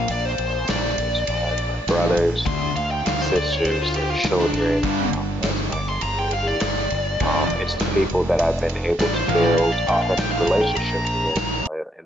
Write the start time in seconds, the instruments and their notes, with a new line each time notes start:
0.08 fingered electric bass A#1, lead electric guitar D5, ride
0.25 lead electric guitar C5
0.38 fingered electric bass A#1, ride
0.68 fingered electric bass A#1, lead electric guitar D5, snare, ride
0.98 fingered electric bass A#1, ride
1.27 fingered electric bass A#1, ride
1.58 ride
1.87 fingered electric bass A#1, snare, ride
2.17 fingered electric bass A#1, ride
2.45 fingered electric bass D2, overdriven electric guitar D3 A3 D4, lead electric guitar C6, kick, ride
2.76 fingered electric bass D2, lead electric guitar F5, ride
2.91 lead electric guitar G5
3.05 fingered electric bass D2, lead electric guitar F5, snare, ride
3.22 lead electric guitar C5
3.35 fingered electric bass D2, lead electric guitar D5, ride
3.52 lead electric guitar C#5
3.64 fingered electric bass D2, lead electric guitar C5, ride
3.82 lead electric guitar F4
3.94 lead electric guitar G4, ride
4.10 lead electric guitar F4
4.23 fingered electric bass D2, snare, ride
4.40 lead electric guitar D4
4.53 fingered electric bass A1, lead electric guitar D4, ride
4.83 fingered electric bass G1, overdriven electric guitar G2 D3 G3, kick, ride
5.13 fingered electric bass G1, ride
5.42 fingered electric bass G1, snare, ride
5.72 fingered electric bass G1, lead electric guitar D6, ride
5.89 lead electric guitar C6
6.01 fingered electric bass G1, lead electric guitar A#5, ride
6.19 lead electric guitar G5
6.31 lead electric guitar F5, ride
6.47 lead electric guitar D5
6.60 fingered electric bass G1, lead electric guitar D5, snare, ride
6.90 fingered electric bass G1, ride
7.20 fingered electric bass F1, overdriven electric guitar F2 C3 F3, kick, ride
7.50 fingered electric bass F1, ride
7.80 fingered electric bass F1, snare, ride
8.09 fingered electric bass F1, ride
8.39 fingered electric bass F1, ride
8.69 ride
8.98 fingered electric bass A1, lead electric guitar D5, snare, ride
9.15 lead electric guitar C5
9.28 fingered electric bass A#1, overdriven electric guitar A#2 F3 A#3, lead electric guitar F5, ride
9.43 lead electric guitar D5
9.57 fingered electric bass A#1, lead electric guitar F5, ride
9.72 lead electric guitar D5
9.87 fingered electric bass A#1, lead electric guitar G5, ride
10.02 lead electric guitar F5
10.17 fingered electric bass A#1, lead electric guitar G5, snare, ride
10.32 lead electric guitar F5
10.46 fingered electric bass A#1, lead electric guitar A#5, ride
10.61 lead electric guitar G5
10.75 fingered electric bass A#1, lead electric guitar A#5, ride
11.05 lead electric guitar A#5, ride
11.35 fingered electric bass A#1, snare, ride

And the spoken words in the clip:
um, it's my my brothers, my sisters, their children. Um, that's my community. Um, it's the people that I've been able to build authentic relationship with uh, in